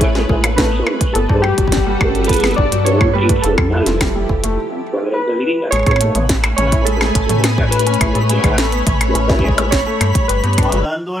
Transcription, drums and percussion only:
0.01 kick, closed hi-hat
0.15 snare
0.29 kick
0.44 closed hi-hat, percussion blips
0.58 kick, snare, closed hi-hat
0.87 percussion blips
1.01 kick, closed hi-hat
1.15 closed hi-hat
1.29 kick
1.44 percussion blips
1.58 kick, closed hi-hat
1.67 kick
1.72 snare, closed hi-hat
1.77 kick
2.01 kick, percussion blips
2.15 closed hi-hat
2.24 closed hi-hat
2.29 kick, closed hi-hat
2.33 closed hi-hat
2.36 closed hi-hat
2.40 snare, closed hi-hat
2.44 closed hi-hat, percussion blips
2.47 closed hi-hat
2.51 closed hi-hat
2.54 kick, closed hi-hat
2.72 closed hi-hat
2.86 closed hi-hat
3.01 kick, percussion blips
3.29 kick, closed hi-hat
3.44 closed hi-hat
3.58 kick, percussion blips
3.86 snare, closed hi-hat
4.01 kick, snare, closed hi-hat, percussion blips
4.29 kick
4.44 closed hi-hat
5.72 closed hi-hat, percussion blips
5.76 percussion blips
5.79 percussion blips
5.83 closed hi-hat, percussion blips
5.87 kick, percussion blips
5.91 percussion blips
5.96 percussion blips
6.01 closed hi-hat
6.15 closed hi-hat, mid tom
6.29 kick, snare, closed hi-hat
6.44 closed hi-hat, percussion blips
6.58 closed hi-hat, mid tom
6.72 kick, closed hi-hat
6.87 closed hi-hat
7.01 snare, percussion blips
7.15 kick, closed hi-hat
7.29 closed hi-hat, mid tom
7.44 snare, closed hi-hat, percussion blips
7.58 kick
7.72 closed hi-hat
7.79 closed hi-hat
7.87 closed hi-hat
7.94 closed hi-hat
8.01 kick, closed hi-hat, percussion blips
8.15 closed hi-hat
8.29 closed hi-hat
8.44 kick, closed hi-hat, mid tom, percussion blips
8.58 snare, closed hi-hat
8.72 closed hi-hat
8.87 kick, closed hi-hat, mid tom
9.01 closed hi-hat, percussion blips
9.15 closed hi-hat
9.29 kick, snare
9.39 kick
9.48 kick
9.58 closed hi-hat, percussion blips
9.72 kick, snare, closed hi-hat
10.01 closed hi-hat, percussion blips
10.15 kick, closed hi-hat
10.29 closed hi-hat
10.44 closed hi-hat
10.53 closed hi-hat
10.58 kick, closed hi-hat, percussion blips
10.72 closed hi-hat, mid tom
10.75 mid tom
10.77 mid tom
10.80 mid tom
10.82 mid tom

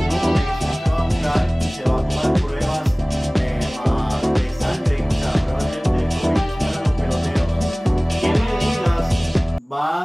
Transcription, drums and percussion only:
0.10 open hi-hat, cabasa, shaker
0.23 closed hi-hat, cabasa, shaker
0.35 kick, snare, closed hi-hat, cabasa, shaker
0.48 closed hi-hat
0.60 open hi-hat, high conga, cabasa, shaker
0.73 closed hi-hat, low conga, cabasa, shaker
0.85 kick, closed hi-hat, cabasa, shaker
0.98 closed hi-hat
1.10 kick, open hi-hat, high conga, cabasa, shaker
1.23 open hi-hat, low conga, cabasa, shaker
1.35 kick, snare, closed hi-hat, cabasa, shaker
1.49 closed hi-hat
1.60 open hi-hat, high conga, cabasa, shaker
1.73 closed hi-hat, cabasa, shaker
1.86 kick, closed hi-hat, cabasa, shaker
1.98 closed hi-hat
2.10 open hi-hat, cabasa, shaker
2.23 closed hi-hat, cabasa, shaker
2.35 kick, snare, closed hi-hat, cabasa, shaker
2.48 closed hi-hat
2.60 open hi-hat, high conga, cabasa, shaker
2.73 closed hi-hat, low conga, cabasa, shaker
2.85 kick, closed hi-hat, cabasa, shaker
2.99 closed hi-hat
3.10 open hi-hat, high conga, cabasa, shaker
3.23 closed hi-hat, low conga, cabasa, shaker
3.35 kick, snare, closed hi-hat, cabasa, shaker
3.48 closed hi-hat
3.61 open hi-hat, high conga, cabasa, shaker
3.73 closed hi-hat, cabasa, shaker
3.86 kick, closed hi-hat, cabasa, shaker
3.98 closed hi-hat
4.10 open hi-hat, high conga, cabasa, shaker
4.23 closed hi-hat, cabasa, shaker
4.35 kick, snare, closed hi-hat, cabasa, shaker
4.49 closed hi-hat
4.60 open hi-hat, high conga, cabasa, shaker
4.72 closed hi-hat, low conga, cabasa, shaker
4.85 kick, closed hi-hat, cabasa, shaker
4.98 closed hi-hat
5.10 kick, open hi-hat, high conga, cabasa, shaker
5.23 open hi-hat, low conga, cabasa, shaker
5.35 kick, snare, cabasa, shaker
5.48 closed hi-hat
5.60 open hi-hat, high conga, cabasa, shaker
5.73 closed hi-hat, cabasa, shaker
5.84 kick, closed hi-hat, cabasa, shaker
5.98 closed hi-hat
6.11 open hi-hat, cabasa, shaker
6.23 closed hi-hat, cabasa, shaker
6.36 kick, snare, closed hi-hat, cabasa, shaker
6.49 closed hi-hat
6.60 open hi-hat, high conga, cabasa, shaker
6.73 closed hi-hat, low conga, cabasa, shaker
6.85 kick, closed hi-hat, cabasa, shaker
6.98 closed hi-hat
7.11 open hi-hat, high conga, cabasa, shaker
7.23 closed hi-hat, low conga, cabasa, shaker
7.35 kick, snare, closed hi-hat, cabasa, shaker
7.49 closed hi-hat
7.60 open hi-hat, high conga, cabasa, shaker
7.73 closed hi-hat, cabasa, shaker
7.86 kick, closed hi-hat, cabasa, shaker
7.98 closed hi-hat
8.10 open hi-hat, cabasa, shaker
8.23 closed hi-hat, cabasa, shaker
8.35 kick, snare, closed hi-hat, cabasa, shaker
8.48 closed hi-hat
8.60 open hi-hat, high conga, cabasa, shaker
8.73 closed hi-hat, low conga, cabasa, shaker
8.86 kick, closed hi-hat, cabasa, shaker
8.98 closed hi-hat
9.10 kick, open hi-hat, high conga, cabasa, shaker
9.23 open hi-hat, low conga, cabasa, shaker
9.35 kick, snare, closed hi-hat, cabasa, shaker
9.48 closed hi-hat

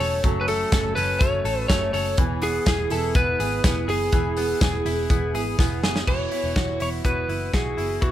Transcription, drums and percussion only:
0.00 open hi-hat, tambourine
0.24 kick, closed hi-hat, tambourine
0.48 open hi-hat, tambourine
0.72 kick, snare, closed hi-hat, tambourine
0.96 open hi-hat, tambourine
1.20 kick, closed hi-hat, tambourine
1.45 open hi-hat, tambourine
1.70 kick, snare, closed hi-hat, tambourine
1.94 open hi-hat
2.18 kick, closed hi-hat
2.42 open hi-hat, tambourine
2.66 kick, snare, closed hi-hat, tambourine
2.90 open hi-hat, tambourine
3.15 kick, closed hi-hat, tambourine
3.40 open hi-hat, tambourine
3.64 kick, snare, closed hi-hat, tambourine
3.89 open hi-hat
4.12 kick, closed hi-hat, tambourine
4.37 open hi-hat, tambourine
4.61 kick, snare, closed hi-hat, tambourine
4.86 open hi-hat, tambourine
5.10 kick, closed hi-hat, tambourine
5.35 open hi-hat, tambourine
5.59 kick, snare, tambourine
5.83 snare, tambourine
5.96 snare
6.07 kick, crash
6.31 open hi-hat
6.56 kick, snare, closed hi-hat
6.80 open hi-hat
7.05 kick, closed hi-hat
7.29 open hi-hat
7.54 kick, snare, closed hi-hat
7.78 open hi-hat
8.02 kick, closed hi-hat

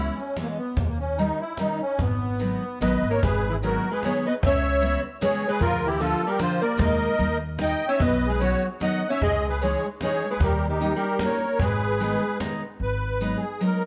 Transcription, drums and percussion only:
0.37 cajon slap
0.77 cajon bass
1.17 cajon slap
1.57 cajon slap
1.79 cajon slap
1.99 cajon bass
2.40 cajon slap
2.82 cajon slap
3.23 cajon bass
3.64 cajon slap
4.03 cajon slap
4.43 cajon bass
4.84 cajon slap
5.22 cajon slap
5.61 cajon bass
6.00 cajon slap
6.39 cajon slap
6.79 cajon bass
7.19 cajon slap
7.59 cajon slap
8.00 cajon bass
8.41 cajon slap
8.81 cajon slap
9.22 cajon bass
9.62 cajon slap
10.01 cajon slap
10.41 cajon bass
10.80 cajon slap
11.19 cajon slap
11.59 cajon bass
12.00 cajon slap
12.40 cajon slap

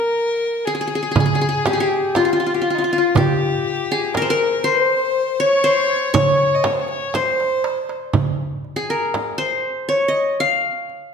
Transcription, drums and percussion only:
0.17 darbuka ka
1.16 frame drum, darbuka dum
1.66 darbuka tek, frame drum
1.92 darbuka ka
2.15 darbuka tek, frame drum
3.15 darbuka dum, frame drum
3.65 darbuka ka
4.14 darbuka tek, frame drum
4.66 darbuka ka
5.15 darbuka ka
5.91 darbuka ka
6.14 frame drum, darbuka dum
6.64 darbuka tek, frame drum
6.91 darbuka ka
7.14 darbuka tek, frame drum
7.40 darbuka ka
7.64 darbuka tek
7.89 darbuka ka
8.13 frame drum, darbuka dum
8.64 darbuka ka
9.14 darbuka tek, frame drum
10.89 darbuka ka

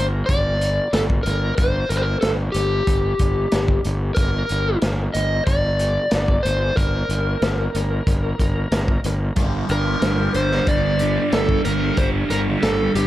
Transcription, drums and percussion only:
0.29 kick, closed hi-hat
0.61 closed hi-hat
0.93 snare, closed hi-hat
1.10 kick
1.26 closed hi-hat
1.58 kick, closed hi-hat
1.90 closed hi-hat
2.22 snare, closed hi-hat
2.54 closed hi-hat
2.87 kick, closed hi-hat
3.19 kick, closed hi-hat
3.52 snare, closed hi-hat
3.68 kick
3.85 closed hi-hat
4.16 kick, closed hi-hat
4.49 closed hi-hat
4.82 snare, closed hi-hat
5.15 closed hi-hat
5.47 kick, closed hi-hat
5.79 closed hi-hat
6.11 snare, closed hi-hat
6.28 kick
6.45 closed hi-hat
6.77 kick, closed hi-hat
7.10 closed hi-hat
7.42 snare, closed hi-hat
7.75 closed hi-hat
8.07 kick, closed hi-hat
8.39 kick, closed hi-hat
8.72 snare, closed hi-hat
8.88 kick
9.04 closed hi-hat
9.36 kick, closed hi-hat
9.69 closed hi-hat
10.02 snare, closed hi-hat
10.34 closed hi-hat
10.52 snare
10.67 kick, closed hi-hat
10.99 closed hi-hat
11.32 snare, closed hi-hat
11.49 kick
11.65 closed hi-hat
11.97 kick, closed hi-hat
12.30 closed hi-hat
12.63 snare, closed hi-hat
12.95 closed hi-hat

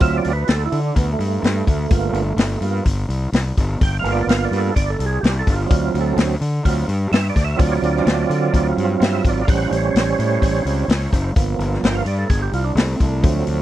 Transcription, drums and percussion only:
0.00 kick, open hi-hat
0.24 open hi-hat
0.47 snare, open hi-hat
0.72 open hi-hat
0.96 kick, open hi-hat
1.20 open hi-hat
1.44 snare, open hi-hat
1.67 kick, open hi-hat
1.90 kick, open hi-hat
2.14 open hi-hat
2.38 snare, open hi-hat
2.62 open hi-hat
2.85 kick, open hi-hat
3.10 open hi-hat
3.33 snare, open hi-hat
3.57 kick, open hi-hat
3.81 kick, open hi-hat
4.05 open hi-hat
4.29 snare, open hi-hat
4.53 open hi-hat
4.76 kick, open hi-hat
5.00 open hi-hat
5.24 snare, open hi-hat
5.47 kick, open hi-hat
5.70 kick, open hi-hat
5.95 open hi-hat
6.17 snare, open hi-hat
6.41 open hi-hat
6.65 kick, open hi-hat
6.89 open hi-hat
7.12 snare, open hi-hat
7.36 kick, snare, open hi-hat
7.59 kick, open hi-hat
7.83 open hi-hat
7.96 snare
8.07 snare, open hi-hat
8.31 open hi-hat
8.54 kick, open hi-hat
8.78 open hi-hat
9.01 snare, open hi-hat
9.25 kick, open hi-hat
9.48 kick, open hi-hat
9.72 open hi-hat
9.96 snare, open hi-hat
10.20 open hi-hat
10.42 kick, open hi-hat
10.66 open hi-hat
10.89 snare, open hi-hat
11.13 kick, open hi-hat
11.36 kick, open hi-hat
11.60 open hi-hat
11.74 snare
11.84 snare, open hi-hat
12.06 open hi-hat
12.30 kick, open hi-hat
12.53 open hi-hat
12.77 snare, open hi-hat
13.00 kick, open hi-hat
13.24 kick, open hi-hat
13.47 open hi-hat

